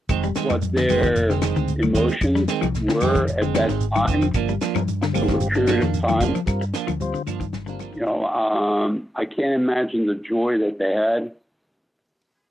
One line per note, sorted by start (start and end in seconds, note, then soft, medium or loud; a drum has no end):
0.09 0.33 F1 medium
0.09 0.26 D#3 medium
0.09 0.26 G#3 medium
0.09 0.27 C4 medium
0.09 kick medium
0.09 closed hi-hat medium
0.09 claves medium
0.09 shekere medium
0.23 0.42 G3 medium
0.23 shekere soft
0.35 0.52 D#3 medium
0.35 0.53 G#3 medium
0.35 0.53 C4 medium
0.35 muted fingered electric bass stroke soft
0.35 snare medium
0.35 closed hi-hat soft
0.35 shekere medium
0.50 0.86 F2 medium
0.50 0.69 F3 medium
0.50 high conga medium
0.50 claves medium
0.50 shekere soft
0.62 closed hi-hat medium
0.62 high conga medium
0.62 shekere medium
0.77 0.95 D3 medium
0.77 snare medium
0.77 shekere soft
0.89 1.13 F1 medium
0.89 1.06 D#3 medium
0.89 1.06 G#3 medium
0.89 1.06 C4 medium
0.89 open hi-hat medium
0.89 high conga medium
0.89 claves medium
0.89 shekere medium
1.03 1.22 D#3 medium
1.03 kick medium
1.03 closed hi-hat soft
1.03 shekere soft
1.16 1.53 F1 medium
1.16 closed hi-hat medium
1.16 shekere medium
1.30 1.48 D3 medium
1.30 1.42 G#3 soft
1.30 1.42 C4 soft
1.30 snare soft
1.30 shekere soft
1.42 1.56 D#3 medium
1.42 1.56 G#3 medium
1.42 1.55 C4 medium
1.42 snare medium
1.42 closed hi-hat soft
1.42 high conga medium
1.42 claves medium
1.42 shekere medium
1.56 1.92 D2 medium
1.56 1.75 D#3 medium
1.56 1.72 G#3 soft
1.56 1.72 C4 soft
1.56 shekere soft
1.68 closed hi-hat medium
1.68 shekere medium
1.83 2.01 D#3 medium
1.83 high conga medium
1.83 claves medium
1.83 shekere soft
1.95 2.08 D#2 medium
1.95 2.12 D#3 medium
1.95 2.12 G#3 medium
1.95 2.13 C4 medium
1.95 kick medium
1.95 closed hi-hat soft
1.95 shekere medium
2.09 muted fingered electric bass stroke soft
2.09 closed hi-hat soft
2.09 shekere soft
2.21 2.46 F2 loud
2.21 kick medium
2.21 closed hi-hat medium
2.21 claves medium
2.21 shekere medium
2.35 2.54 G3 medium
2.35 snare soft
2.35 shekere soft
2.48 2.65 D#3 medium
2.48 2.66 G#3 medium
2.48 2.66 C4 medium
2.48 snare medium
2.48 closed hi-hat soft
2.48 shekere medium
2.61 2.87 C2 medium
2.61 2.80 F3 medium
2.61 closed hi-hat soft
2.61 high conga medium
2.61 claves medium
2.61 shekere soft
2.75 snare soft
2.75 closed hi-hat medium
2.75 shekere medium
2.88 3.07 D3 medium
2.88 snare medium
2.88 shekere soft
3.01 3.26 F2 medium
3.01 3.19 D#3 medium
3.01 3.19 G#3 medium
3.01 3.19 C4 medium
3.01 open hi-hat medium
3.01 high conga medium
3.01 claves medium
3.01 shekere medium
3.15 3.34 D#3 medium
3.15 kick medium
3.15 closed hi-hat soft
3.15 shekere soft
3.27 3.66 F1 medium
3.27 closed hi-hat medium
3.27 shekere medium
3.42 3.60 D3 medium
3.42 3.54 G#3 soft
3.42 3.54 C4 medium
3.42 shekere soft
3.55 3.69 D#3 medium
3.55 3.68 G#3 medium
3.55 3.67 C4 medium
3.55 snare medium
3.55 closed hi-hat soft
3.55 high conga medium
3.55 claves medium
3.55 shekere medium
3.68 4.05 G#1 medium
3.68 3.87 D#3 medium
3.68 3.85 G#3 soft
3.68 3.84 C4 soft
3.68 snare soft
3.68 closed hi-hat soft
3.68 shekere soft
3.81 closed hi-hat medium
3.81 shekere medium
3.95 4.14 D#3 medium
3.95 high conga medium
3.95 claves medium
3.95 shekere soft
4.08 4.32 F1 medium
4.08 4.25 D#3 medium
4.08 4.26 C4 medium
4.08 muted clean electric guitar stroke medium
4.08 kick medium
4.08 closed hi-hat soft
4.08 shekere medium
4.22 4.31 F3 medium
4.22 shekere soft
4.34 4.59 G1 medium
4.34 4.52 F3 medium
4.34 4.52 A#3 medium
4.34 4.52 D4 medium
4.34 kick medium
4.34 closed hi-hat medium
4.34 claves medium
4.34 shekere medium
4.49 4.67 G3 medium
4.49 shekere soft
4.61 4.78 F3 medium
4.61 4.78 A#3 medium
4.61 4.79 D4 medium
4.61 snare medium
4.61 closed hi-hat soft
4.61 shekere medium
4.74 5.11 G2 medium
4.74 4.94 F3 medium
4.74 4.83 G3 medium
4.74 4.83 C4 medium
4.74 4.83 F4 medium
4.74 4.83 A#4 medium
4.74 high conga medium
4.74 claves medium
4.74 shekere soft
4.88 closed hi-hat medium
4.88 high conga medium
4.88 shekere medium
5.01 5.21 D3 medium
5.01 5.06 F4 medium
5.01 5.07 A#4 loud
5.01 snare medium
5.01 shekere soft
5.13 5.39 G1 medium
5.13 5.31 F3 medium
5.13 5.48 G3 medium
5.13 5.32 A#3 medium
5.13 5.48 C4 medium
5.13 5.32 D4 medium
5.13 5.48 F4 medium
5.13 5.49 G4 medium
5.13 open hi-hat medium
5.13 high conga medium
5.13 claves medium
5.13 shekere medium
5.28 5.48 D#3 medium
5.28 kick medium
5.28 snare soft
5.28 closed hi-hat soft
5.28 shekere soft
5.41 5.78 G1 loud
5.41 closed hi-hat medium
5.41 shekere medium
5.54 5.74 D3 medium
5.54 5.67 A#3 soft
5.54 5.68 D4 soft
5.54 shekere soft
5.67 5.82 F3 medium
5.67 5.81 A#3 medium
5.67 5.80 D4 medium
5.67 snare medium
5.67 closed hi-hat medium
5.67 high conga medium
5.67 claves medium
5.67 shekere medium
5.81 6.18 F2 medium
5.81 6.01 D#3 medium
5.81 5.98 A#3 soft
5.81 5.97 D4 medium
5.81 snare soft
5.81 shekere soft
5.94 closed hi-hat medium
5.94 shekere medium
6.08 6.27 D#3 medium
6.08 high conga medium
6.08 claves medium
6.08 shekere soft
6.20 6.34 F1 medium
6.20 6.38 F3 medium
6.20 6.38 A#3 medium
6.20 6.38 D4 medium
6.20 kick medium
6.20 closed hi-hat soft
6.20 high conga medium
6.20 shekere medium
6.35 6.44 F3 medium
6.35 muted fingered electric bass stroke soft
6.35 closed hi-hat soft
6.35 shekere soft
6.46 6.72 G2 loud
6.46 6.64 G3 medium
6.46 6.64 C4 medium
6.46 6.65 F4 medium
6.46 6.65 A#4 medium
6.46 kick medium
6.46 snare soft
6.46 closed hi-hat medium
6.46 claves medium
6.46 shekere medium
6.61 muted clean electric guitar stroke medium
6.61 shekere soft
6.74 6.91 F3 medium
6.74 6.91 A#3 medium
6.74 6.92 D4 medium
6.74 snare medium
6.74 closed hi-hat medium
6.74 shekere medium
6.87 7.13 D2 medium
6.87 7.06 F3 medium
6.87 closed hi-hat medium
6.87 high conga medium
6.87 claves medium
6.87 shekere soft
7.00 7.22 G3 medium
7.00 7.22 C4 medium
7.00 7.22 F4 medium
7.00 7.22 C5 loud
7.00 closed hi-hat medium
7.00 high conga medium
7.00 shekere medium
7.14 7.33 D3 medium
7.14 shekere soft
7.27 7.51 G2 medium
7.27 7.44 F3 medium
7.27 7.44 A#3 medium
7.27 7.44 D4 medium
7.27 closed hi-hat medium
7.27 high conga medium
7.27 claves medium
7.27 shekere medium
7.40 7.59 D#3 medium
7.40 kick medium
7.40 closed hi-hat soft
7.40 shekere soft
7.53 7.91 G1 medium
7.53 snare soft
7.53 high conga medium
7.53 shekere medium
7.66 7.85 D3 medium
7.66 8.00 G3 medium
7.66 7.80 A#3 soft
7.66 8.01 C4 medium
7.66 7.80 D4 medium
7.66 8.01 F4 medium
7.66 8.01 A#4 medium
7.66 high conga medium
7.66 shekere soft
7.79 7.97 F3 medium
7.79 7.97 A#3 medium
7.79 7.97 D4 medium
7.79 high tom medium
7.79 high conga medium
7.79 claves medium
7.79 shekere medium
7.93 8.30 A#1 medium
7.93 8.11 D#3 medium
7.93 high tom medium
7.93 low conga medium
7.93 shekere soft
8.06 mid tom medium
8.06 low conga medium
8.06 shekere medium
8.19 8.38 D#3 medium
8.19 claves medium
8.19 shekere soft
8.32 8.57 G1 medium
8.32 8.50 F3 medium
8.32 8.50 A#3 medium
8.32 8.50 D4 medium
8.32 floor tom medium
8.32 shekere medium
8.47 floor tom medium
8.47 low conga medium
8.47 shekere soft